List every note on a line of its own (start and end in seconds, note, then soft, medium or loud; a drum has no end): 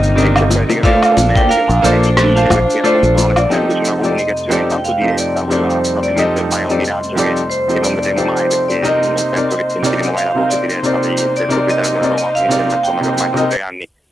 0.00 0.62 G1 medium
0.00 0.13 C3 medium
0.00 0.81 C3 medium
0.00 0.81 A#3 medium
0.00 0.13 C4 medium
0.00 0.13 D#4 medium
0.00 0.81 D#4 medium
0.00 0.14 A#4 medium
0.00 0.14 D#5 medium
0.00 0.46 D#5 medium
0.00 shaker soft
0.15 0.79 C3 medium
0.15 0.80 D#3 medium
0.15 0.80 C4 medium
0.15 0.37 D4 medium
0.15 0.81 A#4 medium
0.15 0.81 D#5 medium
0.15 shaker soft
0.36 low woodblock medium
0.36 shaker soft
0.50 high bongo medium
0.50 shaker medium
0.69 high bongo medium
0.69 shaker soft
0.83 1.14 A3 medium
0.83 3.48 D4 medium
0.83 1.31 F4 medium
0.83 1.31 A4 loud
0.83 1.32 C5 medium
0.83 1.32 D5 loud
0.83 1.32 F5 loud
0.83 kick loud
0.83 shaker soft
1.03 low woodblock medium
1.03 shaker soft
1.17 1.31 A#1 medium
1.17 high bongo medium
1.17 shaker medium
1.34 1.46 A#3 medium
1.34 1.47 F4 medium
1.34 1.47 A4 medium
1.34 1.48 C5 medium
1.34 1.48 D5 medium
1.34 1.51 G5 loud
1.34 kick loud
1.34 shaker soft
1.49 1.70 A#4 medium
1.49 1.84 F5 loud
1.49 shaker soft
1.69 1.80 A#1 loud
1.69 shaker soft
1.82 2.45 A#1 loud
1.82 2.05 A#3 loud
1.82 2.06 F4 loud
1.82 2.06 A4 medium
1.82 2.84 C5 medium
1.82 2.06 C5 medium
1.82 2.07 D5 loud
1.82 shaker medium
2.03 shaker soft
2.17 2.37 A3 medium
2.17 cross-stick medium
2.17 shaker soft
2.35 2.80 F4 medium
2.35 2.81 C5 medium
2.35 2.81 F5 medium
2.35 2.80 A5 medium
2.35 shaker soft
2.50 2.65 A#1 loud
2.50 kick medium
2.50 high bongo medium
2.50 low woodblock medium
2.50 shaker medium
2.70 shaker soft
2.83 3.04 A3 medium
2.83 3.47 F4 medium
2.83 3.47 A4 medium
2.83 3.33 C5 medium
2.83 3.47 C5 medium
2.83 3.48 D5 medium
2.83 shaker soft
3.03 3.45 A#1 medium
3.03 shaker soft
3.18 high bongo medium
3.18 shaker medium
3.36 3.43 D5 medium
3.36 high bongo medium
3.36 low woodblock medium
3.36 shaker soft
3.49 8.80 F2 medium
3.49 13.57 C3 medium
3.49 3.97 F3 medium
3.49 8.80 G3 medium
3.49 8.80 A3 medium
3.49 3.98 C4 medium
3.49 6.15 D#4 medium
3.49 3.98 D#4 medium
3.49 3.98 G4 medium
3.49 3.99 A4 medium
3.49 13.57 C5 medium
3.49 4.17 D#5 medium
3.49 3.99 D#5 medium
3.49 shaker soft
3.70 shaker soft
3.85 shaker medium
4.01 4.13 F3 medium
4.01 4.14 C4 medium
4.01 4.14 D#4 medium
4.01 4.14 G4 medium
4.01 4.15 A4 medium
4.01 4.15 D5 medium
4.01 shaker soft
4.18 4.80 D#5 medium
4.18 shaker soft
4.37 shaker soft
4.49 4.72 F3 medium
4.49 4.72 C4 medium
4.49 4.73 D#4 medium
4.49 4.73 G4 medium
4.49 4.73 A4 medium
4.49 4.74 D5 medium
4.49 shaker medium
4.70 shaker soft
4.78 4.84 G5 medium
4.84 5.09 F5 medium
4.84 shaker soft
5.01 5.46 F3 medium
5.01 5.46 C4 medium
5.01 5.47 D#4 medium
5.01 5.47 G4 soft
5.01 5.48 A4 medium
5.01 5.48 D#5 medium
5.11 5.17 D#5 medium
5.18 5.33 D5 medium
5.18 shaker medium
5.37 shaker soft
5.49 6.13 F3 medium
5.49 6.13 C4 medium
5.49 6.14 D#4 medium
5.49 6.14 G4 medium
5.49 6.14 A4 medium
5.49 6.04 C5 medium
5.49 6.14 D5 medium
5.49 shaker soft
5.70 shaker soft
5.84 shaker medium
6.03 6.18 D5 medium
6.03 shaker soft
6.16 6.64 F3 medium
6.16 6.64 C4 medium
6.16 6.65 D#4 medium
6.16 6.65 G4 medium
6.16 6.65 A4 medium
6.16 7.55 D#5 medium
6.16 6.66 D#5 medium
6.16 shaker soft
6.36 shaker soft
6.51 shaker medium
6.68 6.80 F3 medium
6.68 6.80 C4 medium
6.68 6.80 D#4 medium
6.68 6.81 G4 medium
6.68 6.81 A4 medium
6.68 6.82 D5 medium
6.68 shaker soft
6.84 shaker soft
7.03 shaker soft
7.16 7.39 F3 medium
7.16 7.39 C4 medium
7.16 7.39 D#4 medium
7.16 7.39 G4 medium
7.16 7.40 A4 medium
7.16 7.40 D5 loud
7.16 shaker medium
7.36 shaker soft
7.50 7.84 C5 medium
7.50 shaker soft
7.68 8.13 F3 medium
7.68 8.13 C4 medium
7.68 8.13 D#4 medium
7.68 8.14 G4 medium
7.68 8.14 A4 soft
7.68 8.14 D#5 medium
7.68 shaker soft
7.83 8.18 D5 medium
7.83 shaker medium
8.03 shaker soft
8.16 8.80 F3 medium
8.16 8.80 C4 medium
8.16 8.80 D#4 medium
8.16 8.81 G4 medium
8.16 8.81 A4 medium
8.16 8.65 C5 medium
8.16 8.81 D5 medium
8.16 shaker soft
8.37 shaker soft
8.51 shaker medium
8.69 8.75 D5 medium
8.69 shaker soft
8.82 9.31 C3 medium
8.82 13.57 A#3 medium
8.82 9.31 C4 medium
8.82 13.57 D#4 medium
8.82 9.31 D#4 medium
8.82 9.32 A#4 medium
8.82 10.21 D#5 medium
8.82 9.32 D#5 medium
8.82 shaker soft
9.03 shaker soft
9.18 shaker medium
9.34 9.46 C3 medium
9.34 9.47 C4 medium
9.34 9.47 D#4 medium
9.34 9.48 A#4 medium
9.34 9.48 D5 medium
9.34 shaker soft
9.51 shaker soft
9.70 shaker soft
9.82 10.05 C3 medium
9.82 10.06 C4 medium
9.82 10.06 D#4 medium
9.82 10.06 A#4 medium
9.82 10.07 D5 loud
9.82 shaker medium
10.03 shaker soft
10.17 10.48 F5 medium
10.17 shaker soft
10.34 10.79 C3 medium
10.34 10.80 C4 medium
10.34 10.80 D#4 medium
10.34 10.81 A#4 medium
10.34 10.81 D#5 medium
10.50 10.65 D5 medium
10.50 shaker medium
10.69 shaker soft
10.82 11.46 C3 medium
10.82 11.47 C4 medium
10.82 11.47 D#4 medium
10.82 11.48 A#4 medium
10.82 11.32 C5 medium
10.82 11.48 D5 medium
10.82 shaker soft
11.03 shaker soft
11.17 shaker medium
11.36 11.71 D5 medium
11.36 shaker soft
11.48 11.97 C3 medium
11.48 11.97 C4 medium
11.48 11.98 D#4 medium
11.48 11.98 A#4 medium
11.48 11.99 D5 medium
11.48 shaker soft
11.69 12.17 D#5 loud
11.69 shaker soft
11.84 shaker medium
12.00 12.13 C3 medium
12.00 12.13 C4 medium
12.00 12.14 D#4 medium
12.00 12.14 A#4 medium
12.00 12.14 D5 medium
12.00 shaker soft
12.17 12.37 D#5 medium
12.17 shaker soft
12.35 12.85 F5 loud
12.35 shaker soft
12.48 12.72 C3 medium
12.48 12.72 C4 medium
12.48 12.72 D#4 medium
12.48 12.73 A#4 medium
12.48 12.73 D5 medium
12.48 shaker medium
12.70 shaker soft
12.83 13.46 G5 medium
12.83 shaker soft
13.01 13.31 C3 medium
13.01 13.32 C4 medium
13.01 13.32 D#4 medium
13.01 13.32 A#4 medium
13.01 13.33 D#5 medium
13.01 shaker soft
13.18 shaker medium
13.34 13.46 C3 medium
13.34 13.47 C4 medium
13.34 13.47 D#4 medium
13.34 13.47 A#4 medium
13.34 13.48 D#5 medium
13.34 shaker soft
13.51 13.57 C5 medium
13.51 shaker soft